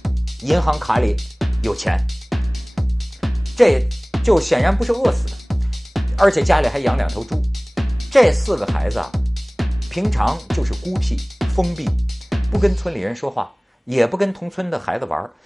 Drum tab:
CC |----------------|----------------|----------------|----------------|
HH |xxoxxxooxxoxxxox|xxoxxxoxxxoxxxox|xxoxxxooxxoxxxox|xxoxxxoxxxoxxxox|
TB |x-xxx-xxx-xxx-xx|x-xxx-xxx-xxx-xx|x-xxx-xxx-xxx-xx|x-xxx-xxx-xxx-xx|
SD |----o-------o---|----o-------o---|----o-------o---|----o-------o---|
BD |o---o---o---o---|o---o---o---o---|o---o---o---o---|o---o---o---o---|

CC |----------------|----------------|--------------x-|----------------|
HH |xxoxxxooxxoxxxox|xxoxxxoxxxoxxxox|xxoxxxooxxoxxx--|----------------|
TB |x-xxx-xxx-xxx-xx|x-xxx-xxx-xxx-xx|x-xxx-xxx-xxx---|----------------|
SD |----o-------o---|----o-------o---|----o-------o---|----------------|
BD |o---o---o---o---|o---o---o---o---|o---o---o---o-o-|----------------|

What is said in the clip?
银行卡里有钱，这就显然不是饿死的，而且家里还养两头猪。这四个孩子啊，平常就是孤僻封闭，不跟村里人说话，也不跟同村的孩子玩